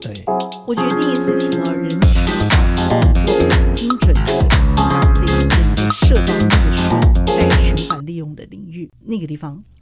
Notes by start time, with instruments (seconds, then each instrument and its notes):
0.02 closed hi-hat
0.15 closed hi-hat
0.27 grand piano F#3 C4 E4 G#4
0.40 closed hi-hat
0.52 closed hi-hat
0.77 grand piano F3 C4 C#4 G#4
0.90 grand piano F3 C4 C#4 G#4, closed hi-hat
1.02 closed hi-hat
1.15 closed hi-hat
1.27 grand piano F3 C4 C#4 G#4
1.40 closed hi-hat
1.52 grand piano F3 C4 C#4 C5, closed hi-hat
1.65 closed hi-hat
1.90 closed hi-hat
2.02 fingered electric bass F2, kick, closed hi-hat, crash
2.15 fingered electric bass F2, closed hi-hat
2.27 grand piano F3 G#3 D#4 G4, open hi-hat
2.40 fingered electric bass G#2, closed hi-hat
2.51 fingered electric bass F2, kick, clap, closed hi-hat
2.77 grand piano F3 G#3 D#4 G4, open hi-hat
2.90 fingered electric bass A#2, grand piano F3 G#3 D#4 G4, closed hi-hat
3.02 kick, closed hi-hat
3.15 fingered electric bass F2, closed hi-hat
3.27 grand piano F3 A#3 C#4 G#4, open hi-hat
3.40 fingered electric bass F2, closed hi-hat
3.51 kick, clap, closed hi-hat
3.77 open hi-hat
3.90 closed hi-hat, high woodblock
4.02 fingered electric bass G#1, kick, closed hi-hat
4.15 fingered electric bass G#1, closed hi-hat
4.27 grand piano F#3 C4 E4 G#4, clap, open hi-hat
4.40 fingered electric bass C2, kick, closed hi-hat
4.52 fingered electric bass C#2, kick, clap, closed hi-hat
4.77 grand piano F3 C4 C#4 G#4, open hi-hat
4.90 fingered electric bass C#3, grand piano F3 C4 C#4 G#4, closed hi-hat
5.02 kick, closed hi-hat
5.15 fingered electric bass C#2, closed hi-hat
5.27 grand piano F3 C4 C#4 G#4, open hi-hat
5.40 closed hi-hat
5.52 fingered electric bass G#2, kick, clap, closed hi-hat
5.77 fingered electric bass G#2, open hi-hat
5.90 closed hi-hat, high woodblock
6.02 fingered electric bass F2, kick, closed hi-hat
6.15 fingered electric bass F2, closed hi-hat
6.27 grand piano F3 G#3 D#4 G4, open hi-hat
6.40 fingered electric bass G#2, closed hi-hat
6.51 fingered electric bass F2, kick, clap, closed hi-hat
6.77 grand piano F3 G#3 D#4 G4, open hi-hat
6.90 fingered electric bass A#2, grand piano F3 G#3 D#4 G4, closed hi-hat
7.02 kick, closed hi-hat
7.15 fingered electric bass F2, closed hi-hat
7.27 grand piano F3 A#3 C#4 G#4, open hi-hat
7.40 fingered electric bass F2, closed hi-hat
7.52 kick, clap, closed hi-hat
7.77 open hi-hat
7.90 closed hi-hat, high woodblock